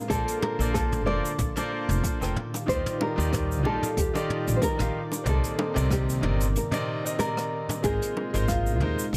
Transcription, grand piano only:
0.08 0.55 A#3 medium
0.08 0.55 F4 medium
0.08 0.55 A4 medium
0.08 0.56 C5 medium
0.08 0.56 D5 medium
0.59 1.03 A#3 medium
0.59 1.03 F4 medium
0.59 1.03 A4 medium
0.59 1.04 C5 medium
0.59 1.04 D5 medium
1.06 1.28 A#3 medium
1.06 1.29 F4 medium
1.06 1.29 A4 medium
1.06 1.29 C5 medium
1.06 1.29 D5 loud
1.56 2.16 A#3 loud
1.56 2.17 F4 medium
1.56 2.17 A4 medium
1.56 2.17 C5 medium
1.56 2.18 D5 loud
2.20 2.33 A#3 medium
2.20 2.33 F4 medium
2.20 2.34 A4 medium
2.20 2.34 C5 medium
2.20 2.34 G5 medium
2.66 3.13 D#3 medium
2.66 3.13 D#4 medium
2.66 3.13 F4 medium
2.66 3.14 G4 medium
2.66 3.14 D5 medium
3.16 3.60 D#3 medium
3.16 3.61 D#4 medium
3.16 3.61 F4 medium
3.16 3.61 G4 medium
3.16 3.62 D5 loud
3.63 3.86 D#3 medium
3.63 3.86 D#4 medium
3.63 3.86 F4 medium
3.63 3.87 G4 medium
3.63 3.87 D5 medium
4.14 4.74 D#3 medium
4.14 4.75 D#4 medium
4.14 4.75 F4 medium
4.14 4.75 G4 medium
4.14 4.76 D5 loud
4.78 4.98 D#3 medium
4.78 4.99 D#4 medium
4.78 4.99 F4 medium
4.78 4.99 G4 medium
4.78 4.99 F5 medium
5.24 5.71 C3 medium
5.24 5.72 A#3 medium
5.24 5.71 C4 medium
5.24 5.71 D#4 medium
5.24 5.72 D5 medium
5.74 6.18 C3 medium
5.74 6.19 C4 medium
5.74 6.19 D#4 medium
5.74 6.19 A#4 medium
5.74 6.19 D5 loud
6.21 6.44 C3 medium
6.21 6.44 C4 medium
6.21 6.45 D#4 medium
6.21 6.45 A#4 medium
6.21 6.45 D5 loud
6.71 7.01 C3 medium
6.71 7.01 C4 medium
6.71 7.01 D#4 medium
6.71 7.02 A#4 medium
6.71 7.02 D5 loud
7.04 7.15 C3 medium
7.04 7.16 C4 medium
7.04 7.16 D#4 medium
7.04 7.16 A#4 medium
7.04 7.16 D#5 medium
7.18 7.80 C3 medium
7.18 7.80 C4 medium
7.18 7.80 D#4 medium
7.18 7.81 A#4 medium
7.18 7.81 D5 medium
7.83 8.29 G#3 medium
7.83 8.29 D#4 medium
7.83 8.30 F4 medium
7.83 8.30 A#4 medium
7.83 8.30 C5 medium
8.33 8.77 G#3 medium
8.33 8.77 D#4 medium
8.33 8.77 F4 medium
8.33 8.78 A#4 medium
8.33 8.78 C5 loud
8.80 9.03 G#3 medium
8.80 9.03 D#4 medium
8.80 9.03 F4 medium
8.80 9.04 A#4 medium
8.80 9.04 C5 loud

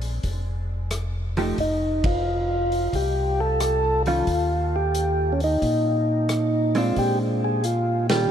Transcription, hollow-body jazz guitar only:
1.37 1.56 F3 medium
1.37 1.57 A3 medium
1.37 1.57 D#4 medium
1.37 1.57 G4 medium
4.07 4.26 D#3 soft
4.07 4.26 G3 medium
4.07 4.26 C#4 medium
4.07 4.26 F4 medium
6.75 7.60 G#3 medium
6.75 7.60 C4 medium
6.75 7.60 D4 medium
8.10 8.29 D#3 medium
8.10 8.30 G3 medium
8.10 8.30 C#4 medium
8.10 8.30 F4 medium

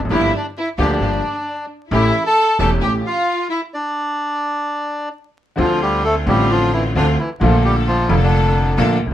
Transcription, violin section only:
0.12 0.32 E4 medium
0.35 0.45 D4 medium
0.57 0.67 E4 medium
0.79 0.89 D4 medium
0.91 1.65 D4 medium
1.91 2.22 E4 medium
2.25 2.57 A4 medium
2.59 2.69 A4 medium
2.81 2.92 G4 medium
3.04 3.46 F4 medium
3.50 3.60 E4 medium

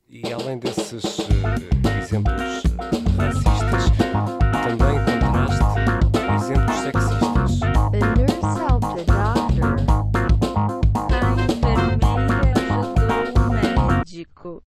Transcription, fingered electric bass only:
1.31 1.53 G#1 loud
1.72 1.82 C2 medium
1.85 1.96 G#1 medium
2.11 2.23 G#2 medium
3.06 3.17 F#2 medium
3.19 3.31 F#1 medium
3.33 3.44 G1 medium
3.46 3.80 G#1 loud
3.87 3.97 G#1 medium
3.99 muted fingered electric bass stroke soft
4.14 4.24 G#2 medium
4.41 4.51 G#1 medium
4.80 5.02 G#1 medium
5.21 5.31 C2 loud
5.34 5.46 F#1 loud
5.48 5.58 G1 medium
5.60 5.94 G#1 loud
6.01 6.12 G#1 medium
6.29 6.39 G#2 loud
6.55 6.65 G#1 medium
6.95 7.17 G#1 medium
7.35 7.46 C2 medium
7.49 7.60 F#1 medium
7.63 7.73 G1 medium
7.75 8.08 G#1 loud
8.16 8.26 G#1 loud
8.43 8.53 G#2 loud
8.69 8.80 G#1 loud
9.09 9.31 G#1 medium
9.49 9.59 C2 loud
9.62 9.74 F#1 medium
9.76 9.86 G1 medium
9.88 10.22 G#1 loud
10.29 10.40 G#1 medium
10.56 10.66 G#2 loud
10.83 10.93 G#1 medium
11.23 11.44 G#1 medium
11.63 11.73 C2 loud
11.75 11.87 F#1 medium
11.90 12.00 G1 medium
12.02 12.36 G#1 loud
12.43 12.53 G#1 loud
12.70 12.80 G#2 loud
12.97 13.07 G#1 loud
13.36 13.58 G#1 medium
13.77 13.87 C2 medium
13.88 14.00 F#1 medium

